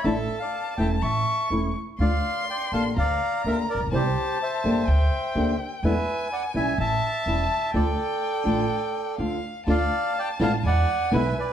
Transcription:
X:1
M:4/4
L:1/16
Q:1/4=125
K:Dm
V:1 name="Violin"
a8 ^c'6 z2 | c'8 b8 | a8 g8 | ^g8 a8 |
g12 f4 | a8 ^g8 |]
V:2 name="Bandoneon"
[Ae]3 [df]3 [eg]2 [ea]4 z4 | [df]4 [dg]2 [fa]2 [df]4 [Be]2 [Bd]2 | [Gc]4 [ce]8- [ce]2 z2 | [=Be]4 [d^f]2 [e^g]2 [ea]8 |
[Ad]12 z4 | [df]4 [dg]2 [fa]2 [d^f]4 [=Be]2 [Bd]2 |]
V:3 name="String section"
z16 | z16 | z16 | z16 |
z16 | [A,DF]2 z4 [A,DF]2 [^G,DE]2 z2 [G,DE]2 z2 |]
V:4 name="Nylon-string guitar"
[D,A,DE]2 z4 [E,A,^CE]2 z4 [E,A,CE]2 z2 | [D,A,DF]2 z4 [D,B,DG]2 z4 [D,B,DG]2 z2 | [C,E,G,CE]2 z4 [D,B,DG]2 z4 [D,B,DG]2 z2 | [=B,,D,^G,=B,E]2 z4 [E,=G,^CE]2 z4 [E,G,CE]2 z2 |
[D,A,DF]2 z4 [D,A,DF]2 z4 [D,A,DF]2 z2 | [D,A,DF]2 z4 [=B,,D,^G,=B,E]2 z4 [B,,D,G,B,E]2 z2 |]
V:5 name="Upright bass" clef=bass
A,,,3/2 z4 z/2 E,,,3/2 z/2 A,,,3/2 z2 z/2 E,,,3/2 z2 z/2 | D,,3/2 z4 z/2 A,,,3/2 z/2 D,,3/2 z2 z/2 D,,3/2 z A,,,/2 B,,,/2 =B,,,/2 | C,,3/2 z4 z/2 G,,,3/2 z/2 D,,3/2 z2 z/2 D,,3/2 z2 z/2 | E,,3/2 z4 z/2 =B,,,3/2 z/2 A,,,3/2 z2 z/2 E,,,3/2 z2 z/2 |
D,,3/2 z4 z/2 A,,,3/2 z4 z/2 D,,3/2 z2 z/2 | D,,3/2 z4 z/2 A,,,3/2 z/2 E,,3/2 z2 z/2 =B,,,3/2 z2 z/2 |]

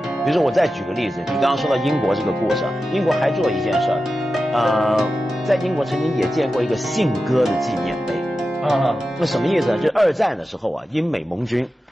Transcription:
X:1
M:4/4
L:1/8
Q:1/4=97
K:Db
V:1 name="Felt piano"
d2 z6 | c2 e2 f2 e c- | c2 z6 | z8 |]
V:2 name="Steel-string acoustic guitar" clef=bass
[D,F,A,F]2 F, F D, C F, A, | [C,G] E E, G C, E E, A, | [C,G] E E, G C, E E, A, | [D,F] C F, F D, C F, A, |]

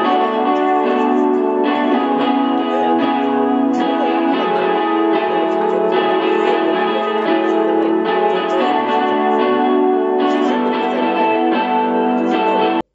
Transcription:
X:1
M:4/4
L:1/16
Q:"Swing 16ths" 1/4=112
K:F#m
V:1 name="Clean electric guitar"
[B,,A,DF]3 [A,DF]3 [B,,A,DF]6 [B,,A,DF]2 [C,B,EG]2 | [C,B,EG]3 [B,EG]3 [C,B,EG]6 [C,B,EG]2 [C,B,EG]2 | [F,A,EG]2 [F,A,EG] [A,EG]3 [F,A,EG]6 [F,A,EG]2 [F,A,EG]2 | [F,A,EG]2 [F,A,EG] [A,EG]3 [F,A,EG]6 [F,A,EG]2 [F,A,EG]2 |
[B,,A,DF]2 [B,,A,DF] [A,DF]3 [B,,A,DF]6 [B,,A,DF]2 [=G,B,EA]2 | [=G,B,EA]2 [G,B,EA] [B,EA]3 [G,B,EA]6 [G,B,EA]2 [G,B,EA]2 |]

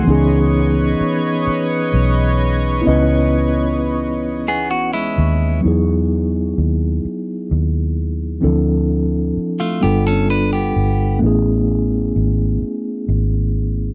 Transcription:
X:1
M:6/8
L:1/16
Q:3/8=43
K:C#m
V:1 name="Analog synth pad"
[Bcdc']12- | [Bcdc']12 | z12 | z12 |
z12 |]
V:2 name="Clean electric guitar"
z12 | z6 z [B,G] F [G,E]3 | z12 | z4 z [A,=F] [B,=G] [CA] [=DB] [B,G]3 |
z12 |]
V:3 name="Tine electric piano"
[E,B,CDG]12 | [B,CEBd]12 | [F,B,DEG]12 | [E,=F,=C=DEA]6 [=G,B,D=FA]6 |
[A,B,CEG]12 |]
V:4 name="Fingered electric bass" clef=bass
C,,4 z4 B,,,4 | C,,8 B,,,2 D,,2 | E,,4 D,,2 z2 D,,4 | =D,,4 z2 =G,,,4 G,,,2 |
A,,,4 G,,,2 z2 G,,,4 |]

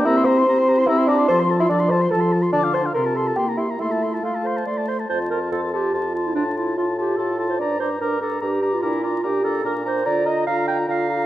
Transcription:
X:1
M:3/4
L:1/16
Q:1/4=145
K:F
V:1 name="Flute"
e'2 c'6 e'2 d'2 | c'3 e' d'2 c'2 a2 z2 | d'2 c'2 b2 a2 g2 e2 | e4 f4 z4 |
c'2 c'2 c'2 c'2 c'2 c'2 | c'2 c'2 c'2 c'2 c'2 c'2 | d'2 d'2 d'2 d'2 d'2 d'2 | d'2 d'2 d'2 d'2 d'2 d'2 |
[K:Bbmix] b2 b2 b2 b2 b2 b2 |]
V:2 name="Oboe"
b c' b c' b c' b c' b c' b c' | a c' a c' a c' a c' a c' a c' | a f a f c' a c' a c' b c' b | c' a c' a c' a c' a c' a c' a |
a2 a2 a2 a2 a2 a2 | a2 a2 a2 a2 a2 a2 | b2 b2 b2 b2 b2 b2 | b2 b2 b2 b2 b2 b2 |
[K:Bbmix] b2 b2 b2 b2 b2 b2 |]
V:3 name="Clarinet"
G E G E G E G E G E G E | A F A F A F A F A F A F | D F D F A F A F G E G E | A F A F A2 c2 d2 c2 |
c2 B2 A2 G2 F3 E | D2 E2 F2 G2 A3 c | d2 c2 B2 A2 G3 F | E2 F2 G2 A2 B2 c2 |
[K:Bbmix] d2 e2 f2 g2 f4 |]
V:4 name="Bassoon"
E2 c6 E2 D2 | c3 E D2 c2 A2 z2 | D2 c2 B2 A2 G2 E2 | E4 F4 z4 |
F,,4 F,,4 F,,4 | A,,4 A,,4 A,,4 | G,,4 G,,4 G,,4 | B,,4 B,,4 B,,4 |
[K:Bbmix] D,4 D,4 D,4 |]
V:5 name="French horn"
C4 C4 C4 | F,4 F,4 F,4 | D,4 C,4 B,4 | A,4 A,4 A,4 |
F2 F2 F2 F2 F2 F2 | F2 F2 F2 F2 F2 F2 | D2 D2 D2 D2 D2 D2 | D2 D2 D2 D2 D2 D2 |
[K:Bbmix] F2 F2 F2 F2 F2 F2 |]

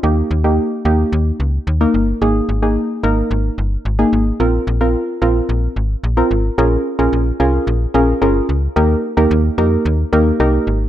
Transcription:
X:1
M:4/4
L:1/16
Q:1/4=110
K:Ebmix
V:1 name="Synth pluck"
[B,EG]2 z [B,EG]2 z [B,EG]4 z3 [B,EB]2 z | [B,EA]2 z [B,EA]2 z [B,EB]4 z3 [B,EA]2 z | [CFB]2 z [CFB]2 z [CFB]4 z3 [CFB]2 z | [DFAB]2 z [DFAB]2 z [DFAB]2 z2 [DFAB] z [DFAB]2 z2 |
[B,EGB]2 z [B,EGB]2 z [B,EGB]2 z2 [B,EGB] z [B,EGB]2 z2 |]
V:2 name="FM bass" clef=bass
E,,2 E,,3 z E,,2 E,,2 D,,2 E,,2 G,,,2 | A,,,2 A,,,3 z A,,,2 A,,,2 G,,,2 A,,,2 A,,,2 | B,,,2 B,,,3 z B,,,2 B,,,2 A,,,2 B,,,2 A,,,2 | B,,,2 z B,,, B,,,2 C,,2 B,,,2 B,,,2 G,,,2 D,,2 |
E,,2 z E,, E,,2 F,,2 E,,2 E,,2 C,,2 A,,,2 |]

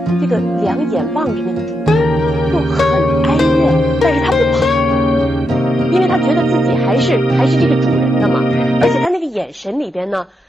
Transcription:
X:1
M:6/8
L:1/8
Q:3/8=66
K:Ebmix
V:1 name="Resonator guitar played with a steel bar"
z6 | B3 d2 c- | c B c d2 z | z6 |
z4 z B |]
V:2 name="Steel-string acoustic guitar"
[F,B,DF] B, D B, D B, | [E,G] B, D B, D B, | [E,G] B, D B, D B, | [C,G] B, E B, E B, |
[C,G] B, E B, E B, |]
V:3 name="Tonewheel organ" clef=bass
z6 | [E,,D,G]6- | [E,,D,G]6 | [C,B,E]6- |
[C,B,E]6 |]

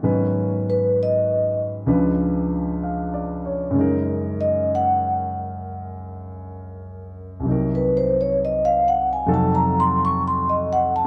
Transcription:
X:1
M:4/4
L:1/16
Q:"Swing" 1/4=65
K:Gblyd
V:1 name="Vibraphone"
z2 _c2 e2 z8 z2 | z2 e2 g2 z8 z2 | z _c =c d e f g a =a b c' d' c' e g a |]
V:2 name="Grand piano"
z12 (3f2 =d2 _d2 | z16 | z16 |]
V:3 name="Grand piano" clef=bass
[A,,E,G,_CD_c]8 [D,,D,F,=Dc]8 | [G,,D,A,EB]16 | [C,,C,G,EB]8 [F,,C,G,E=A]8 |]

